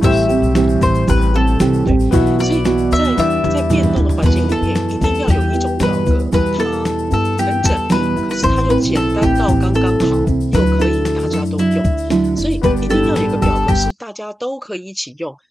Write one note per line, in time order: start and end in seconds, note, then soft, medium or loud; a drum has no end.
0.01 0.39 A1 loud
0.01 0.29 A2 medium
0.01 0.29 E3 medium
0.01 0.29 G3 medium
0.01 2.08 A3 medium
0.01 0.29 C4 medium
0.01 2.09 E4 medium
0.01 2.09 G4 medium
0.01 0.27 G4 loud
0.01 2.10 C5 medium
0.01 0.82 E5 loud
0.01 kick loud
0.01 shaker medium
0.17 shaker soft
0.28 0.55 G3 soft
0.28 0.55 C4 soft
0.28 0.55 G4 medium
0.28 shaker medium
0.28 shaker soft
0.42 0.78 B1 medium
0.42 shaker medium
0.55 1.07 A2 medium
0.55 1.06 E3 medium
0.55 1.06 G3 medium
0.55 1.07 C4 medium
0.55 1.07 G4 medium
0.55 snare loud
0.55 shaker medium
0.69 shaker soft
0.81 1.06 A1 medium
0.81 1.09 C5 medium
0.81 kick medium
0.81 shaker medium
0.95 shaker soft
1.06 1.56 A1 loud
1.06 1.33 E3 medium
1.06 1.34 G3 medium
1.06 1.34 C4 medium
1.06 1.33 G4 medium
1.06 1.36 B4 medium
1.06 kick medium
1.06 shaker medium
1.21 shaker medium
1.34 1.59 G3 soft
1.34 1.59 C4 soft
1.34 1.60 G4 soft
1.34 1.84 A4 medium
1.34 shaker medium
1.47 shaker soft
1.59 1.85 C2 medium
1.59 1.86 A2 medium
1.59 1.86 E3 medium
1.59 1.86 G3 medium
1.59 1.86 C4 medium
1.59 1.85 G4 medium
1.59 snare loud
1.59 shaker medium
1.73 shaker soft
1.86 2.11 A1 medium
1.86 2.12 G3 soft
1.86 2.13 C4 medium
1.86 2.12 G4 medium
1.86 kick medium
1.86 shaker soft
2.00 shaker soft
2.11 2.88 B1 loud
2.11 2.38 B2 medium
2.11 2.39 E3 medium
2.11 3.14 B3 medium
2.11 2.39 B3 medium
2.11 3.15 E4 medium
2.11 2.38 E4 loud
2.11 2.37 F#4 medium
2.11 3.16 F#4 medium
2.11 kick loud
2.11 shaker medium
2.15 3.17 E5 medium
2.26 shaker medium
2.39 2.65 B3 soft
2.39 2.65 E4 soft
2.39 2.65 F#4 medium
2.39 2.94 D5 medium
2.39 shaker soft
2.51 shaker soft
2.51 shaker medium
2.65 3.17 B2 medium
2.65 3.17 E3 medium
2.65 3.17 B3 medium
2.65 3.18 E4 medium
2.65 3.18 F#4 medium
2.65 snare loud
2.65 shaker medium
2.78 shaker soft
2.91 3.16 D2 medium
2.91 3.18 E5 loud
2.91 shaker medium
2.91 shaker soft
3.04 shaker soft
3.16 3.42 E2 loud
3.16 3.44 E3 medium
3.16 3.44 G3 medium
3.16 4.20 B3 medium
3.16 3.43 D4 medium
3.16 4.20 E4 medium
3.16 3.43 E4 medium
3.16 4.21 G4 medium
3.16 3.93 E5 medium
3.16 snare medium
3.16 shaker medium
3.20 4.22 D5 medium
3.30 shaker soft
3.44 3.93 E2 loud
3.44 3.69 E3 soft
3.44 3.70 G3 soft
3.44 3.70 D4 soft
3.44 3.70 E4 soft
3.44 high tom medium
3.44 shaker medium
3.57 shaker medium
3.57 shaker soft
3.70 3.96 E2 medium
3.70 3.96 B2 medium
3.70 3.97 E3 medium
3.70 3.96 G3 medium
3.70 3.96 D4 medium
3.70 3.95 E4 medium
3.70 mid tom medium
3.70 shaker medium
3.83 mid tom medium
3.83 shaker soft
3.96 4.21 D2 medium
3.96 4.22 E3 soft
3.96 4.22 G3 medium
3.96 4.23 D4 medium
3.96 4.23 E4 medium
3.96 floor tom loud
3.96 shaker medium
4.09 floor tom medium
4.09 shaker soft
4.22 4.49 E2 medium
4.22 4.59 E2 medium
4.22 4.48 B2 medium
4.22 4.48 E3 medium
4.22 4.49 G3 medium
4.22 4.48 B3 medium
4.22 4.47 E4 medium
4.22 4.51 B4 medium
4.22 kick loud
4.22 crash medium
4.22 shaker medium
4.36 shaker soft
4.48 5.02 E2 medium
4.48 5.02 B2 medium
4.48 5.02 E3 medium
4.48 5.01 B3 medium
4.48 5.00 E4 medium
4.48 5.03 A4 medium
4.48 shaker soft
4.62 4.98 F#2 medium
4.62 shaker soft
4.75 snare medium
4.75 shaker medium
4.89 shaker soft
5.01 5.26 E2 medium
5.01 5.26 E3 soft
5.01 5.26 G3 soft
5.01 5.27 B3 soft
5.01 5.27 E4 soft
5.01 5.27 A4 medium
5.01 kick medium
5.01 shaker soft
5.15 shaker soft
5.27 5.76 E2 medium
5.27 5.54 E3 medium
5.27 5.54 G3 medium
5.27 5.53 B3 medium
5.27 5.52 E4 medium
5.27 5.83 G4 medium
5.27 kick medium
5.27 shaker medium
5.40 shaker soft
5.53 5.79 E3 soft
5.53 5.79 G3 soft
5.53 5.79 B3 soft
5.53 5.79 E4 soft
5.53 shaker soft
5.67 shaker soft
5.79 6.06 E2 medium
5.79 6.04 G2 medium
5.79 6.06 B2 medium
5.79 6.06 E3 medium
5.79 6.06 G3 medium
5.79 6.05 B3 medium
5.79 6.05 E4 medium
5.79 6.18 B4 medium
5.79 snare medium
5.79 shaker medium
5.93 shaker soft
6.06 6.31 D2 medium
6.06 6.31 E3 soft
6.06 6.32 G3 soft
6.06 6.32 B3 soft
6.06 6.32 E4 medium
6.06 kick medium
6.06 shaker soft
6.19 shaker soft
6.32 6.59 E2 medium
6.32 7.08 E2 medium
6.32 6.58 B2 medium
6.32 6.58 E3 medium
6.32 6.57 G3 medium
6.32 6.57 B3 medium
6.32 6.57 E4 medium
6.32 6.61 B4 medium
6.32 kick medium
6.32 shaker medium
6.46 shaker soft
6.58 7.12 E2 medium
6.58 7.12 B2 medium
6.58 7.12 E3 medium
6.58 7.11 G3 medium
6.58 7.10 B3 medium
6.58 7.10 E4 medium
6.58 7.12 A4 medium
6.58 shaker soft
6.73 shaker soft
6.85 snare medium
6.85 shaker medium
6.98 shaker soft
7.11 7.60 G2 medium
7.11 7.36 E3 soft
7.11 7.37 G3 soft
7.11 7.37 B3 soft
7.11 7.37 E4 soft
7.11 7.37 A4 medium
7.11 shaker soft
7.25 shaker soft
7.37 7.64 E3 medium
7.37 7.64 G3 medium
7.37 7.63 B3 medium
7.37 7.62 E4 medium
7.37 7.66 G4 medium
7.37 shaker medium
7.51 shaker soft
7.64 8.13 E2 medium
7.64 7.89 E3 soft
7.64 7.89 G3 soft
7.64 7.89 B3 soft
7.64 7.90 E4 soft
7.64 7.92 A4 medium
7.64 kick medium
7.64 shaker soft
7.77 shaker soft
7.89 8.16 E2 medium
7.89 8.16 B2 medium
7.89 8.17 E3 medium
7.89 8.16 G3 medium
7.89 8.16 B3 medium
7.89 8.15 E4 medium
7.89 8.30 B4 medium
7.89 snare medium
7.89 shaker medium
8.03 shaker soft
8.16 8.41 G1 medium
8.16 8.42 E3 soft
8.16 8.43 G3 soft
8.16 8.43 B3 soft
8.16 8.43 E4 medium
8.16 shaker soft
8.29 8.43 B4 medium
8.29 shaker soft
8.42 8.79 A1 loud
8.42 8.69 A2 medium
8.42 8.68 E3 medium
8.42 8.68 A3 medium
8.42 8.68 C4 medium
8.42 8.67 E4 medium
8.42 8.70 C5 loud
8.42 kick loud
8.42 shaker medium
8.56 shaker soft
8.69 9.22 A2 soft
8.69 9.47 E3 medium
8.69 9.23 A3 medium
8.69 9.21 C4 medium
8.69 9.21 E4 medium
8.69 8.77 B4 medium
8.69 shaker soft
8.82 9.19 B1 medium
8.82 shaker soft
8.95 9.23 A4 medium
8.95 snare medium
8.95 shaker medium
9.09 shaker soft
9.21 9.46 A1 medium
9.21 9.47 A3 soft
9.21 9.48 C4 soft
9.21 9.48 E4 soft
9.21 9.75 G4 medium
9.21 kick medium
9.21 shaker soft
9.35 shaker soft
9.48 9.97 A1 loud
9.48 9.74 E3 medium
9.48 9.74 A3 medium
9.48 9.74 C4 medium
9.48 9.72 E4 medium
9.48 kick medium
9.48 shaker medium
9.61 shaker soft
9.73 10.00 A3 soft
9.73 10.00 C4 soft
9.73 10.00 E4 soft
9.73 10.24 A4 medium
9.73 shaker soft
9.87 shaker soft
10.00 10.25 C2 medium
10.00 10.27 A2 medium
10.00 10.27 E3 medium
10.00 10.27 A3 medium
10.00 10.26 C4 medium
10.00 10.25 E4 medium
10.00 snare medium
10.00 shaker medium
10.13 shaker soft
10.26 10.51 C2 medium
10.26 10.52 A3 soft
10.26 10.53 C4 soft
10.26 10.53 E4 soft
10.26 kick medium
10.26 shaker soft
10.40 shaker soft
10.53 11.32 D2 medium
10.53 10.79 D3 medium
10.53 10.79 F#3 medium
10.53 10.79 A3 medium
10.53 10.78 D4 medium
10.53 10.77 E4 medium
10.53 10.81 B4 medium
10.53 kick loud
10.53 shaker medium
10.66 shaker soft
10.79 11.34 D3 medium
10.79 11.32 F#3 medium
10.79 11.31 A3 medium
10.79 11.32 D4 medium
10.79 11.29 E4 medium
10.79 11.32 A4 medium
10.79 shaker soft
10.91 shaker soft
10.93 shaker soft
11.05 snare medium
11.05 shaker medium
11.19 shaker soft
11.31 11.81 F#2 medium
11.31 11.57 A3 soft
11.31 11.57 D4 soft
11.31 11.58 E4 soft
11.31 11.40 A4 medium
11.31 shaker soft
11.45 shaker soft
11.57 11.84 F#3 medium
11.57 11.84 A3 medium
11.57 11.83 D4 medium
11.57 12.08 E4 medium
11.57 11.82 E4 medium
11.57 shaker medium
11.71 shaker soft
11.84 12.33 D2 medium
11.84 12.10 A3 soft
11.84 12.10 D4 soft
11.84 12.10 E4 soft
11.84 kick medium
11.84 shaker soft
11.97 shaker soft
12.10 12.37 D3 medium
12.10 12.37 F#3 medium
12.10 12.37 A3 medium
12.10 12.36 D4 medium
12.10 12.35 E4 medium
12.10 snare medium
12.10 shaker medium
12.24 shaker soft
12.37 12.61 F#1 medium
12.37 12.63 A3 soft
12.37 12.63 D4 soft
12.37 12.63 E4 medium
12.37 shaker soft
12.51 shaker soft
12.62 13.00 G1 medium
12.62 12.89 G2 medium
12.62 12.89 D3 medium
12.62 12.89 G3 medium
12.62 13.90 B3 medium
12.62 12.89 B3 medium
12.62 13.90 D4 medium
12.62 12.88 D4 medium
12.62 12.88 G4 medium
12.62 13.90 G4 medium
12.62 12.71 B4 medium
12.62 kick loud
12.62 shaker medium
12.66 13.90 D5 medium
12.77 shaker soft
12.89 13.43 G2 medium
12.89 13.42 D3 medium
12.89 13.43 G3 medium
12.89 13.42 B3 medium
12.89 13.41 D4 medium
12.89 13.41 G4 medium
12.89 13.41 A4 medium
12.89 shaker soft
13.03 13.39 A1 medium
13.03 shaker soft
13.16 snare medium
13.16 shaker medium
13.29 shaker soft
13.41 13.66 G1 medium
13.41 13.66 G3 soft
13.41 13.67 B3 soft
13.41 13.68 D4 soft
13.41 13.68 G4 soft
13.41 13.69 A4 medium
13.41 kick medium
13.41 shaker soft
13.55 shaker soft
13.68 13.90 G1 medium
13.68 13.90 G3 medium
13.68 13.90 B3 medium
13.68 13.90 D4 medium
13.68 13.90 G4 medium
13.68 kick medium
13.68 shaker medium
13.81 shaker soft